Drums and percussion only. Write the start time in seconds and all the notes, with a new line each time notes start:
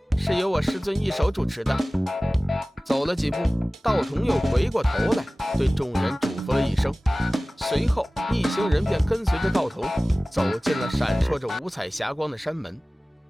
0.12 kick, closed hi-hat
0.40 closed hi-hat
0.67 snare, closed hi-hat
0.95 closed hi-hat
1.11 closed hi-hat
1.22 kick, closed hi-hat
1.51 closed hi-hat
1.66 closed hi-hat
1.78 snare, closed hi-hat
2.07 closed hi-hat
2.34 kick, closed hi-hat
2.62 closed hi-hat
2.90 snare, closed hi-hat
3.18 closed hi-hat
3.33 closed hi-hat
3.45 kick, closed hi-hat
3.74 closed hi-hat
4.01 snare
4.29 snare
4.44 snare
4.56 kick, closed hi-hat, muted conga, shaker
4.71 closed hi-hat, shaker
4.83 kick, open hi-hat, muted conga
4.99 shaker
5.12 snare, clap, closed hi-hat, high conga, shaker
5.27 shaker
5.39 open hi-hat
5.54 shaker
5.67 kick, closed hi-hat, muted conga, shaker
5.82 shaker
5.95 closed hi-hat, muted conga, shaker
6.10 shaker
6.22 snare, clap, closed hi-hat, high conga, shaker
6.38 closed hi-hat, high conga, shaker
6.51 open hi-hat
6.65 shaker
6.78 kick, closed hi-hat, muted conga, shaker
6.93 closed hi-hat, shaker
7.06 kick, open hi-hat
7.21 shaker
7.33 snare, clap, closed hi-hat, high conga, shaker
7.49 shaker
7.61 open hi-hat
7.76 shaker
7.88 kick, closed hi-hat, muted conga, shaker
8.04 shaker
8.17 closed hi-hat, muted conga, shaker
8.32 shaker
8.44 snare, clap, closed hi-hat, high conga, shaker
8.59 high conga, shaker
8.72 kick, open hi-hat
8.87 shaker
8.99 kick, closed hi-hat, muted conga, shaker
9.14 closed hi-hat, shaker
9.27 kick, open hi-hat
9.42 shaker
9.55 snare, clap, closed hi-hat, high conga, shaker
9.70 shaker
9.83 open hi-hat
9.98 shaker
10.10 kick, closed hi-hat, muted conga, shaker
10.26 shaker
10.38 closed hi-hat, muted conga, shaker
10.53 shaker
10.66 snare, clap, closed hi-hat, high conga, shaker
10.81 closed hi-hat, high conga, shaker
10.93 open hi-hat
11.08 shaker
11.21 kick, closed hi-hat, muted conga, shaker
11.36 shaker
11.48 open hi-hat, muted conga, shaker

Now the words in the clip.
是由我师尊一手主持的。走了几步，道童又回过头来对众人嘱咐了一声，随后一行人便跟随着道童走进了闪烁着五彩霞光的山门。